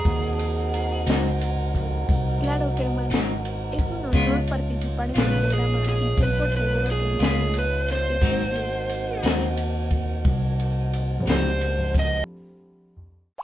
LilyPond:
<<
  \new Staff \with { instrumentName = "Electric slide guitar" } { \time 12/8 \key aes \mixolydian \tempo 4. = 59 aes'4. r1 r8 | r4. ces''8 aes'8 aes'8 ces''8 ces''8 aes'8 aes'8 ces''8 c''8~ | c''4. r2. c''4 ees''8 | }
  \new Staff \with { instrumentName = "Tonewheel organ" } { \time 12/8 \key aes \mixolydian <c' ees' ges' bes'>1. | <aes des' ees' f'>1. | <bes c' ees' ges'>1. | }
  \new Staff \with { instrumentName = "Clean electric guitar" } { \time 12/8 \key aes \mixolydian r4. <aes, ges c' ees'>8 r2 r8 <aes, ges c' ees'>8 r4 | <des aes ces' f'>8 r4 <des aes ces' f'>8 r2 r8 <des aes ces' f'>8 r4 | <aes, ges c' ees'>8 r4 <aes, ges c' ees'>8 r2 r8 <aes, ges c' ees'>8 r4 | }
  \new Staff \with { instrumentName = "Fingered electric bass" } { \clef bass \time 12/8 \key aes \mixolydian ees,4. des,4. c,4. aes,,4. | des,4. bes,,4. ces,4. des,4. | aes,,4. ees,4. c,4. des,4. | }
  \new DrumStaff \with { instrumentName = "Drums" } \drummode { \time 12/8 <bd cymr>8 cymr8 cymr8 <cymr sn>8 cymr8 <bd cymr>8 <bd cymr>8 cymr8 cymr8 <cymr sn>8 cymr8 <bd cymr>8 | <bd cymr>8 cymr8 cymr8 <cymr sn>8 cymr8 <cymr sn>8 <bd cymr>8 cymr8 cymr8 <cymr sn>8 cymr8 <cymr sn>8 | <bd cymr>8 cymr8 cymr8 <cymr sn>8 cymr8 <bd cymr>8 <bd cymr>8 cymr8 cymr8 <cymr sn>8 cymr8 <bd cymr sn>8 | }
>>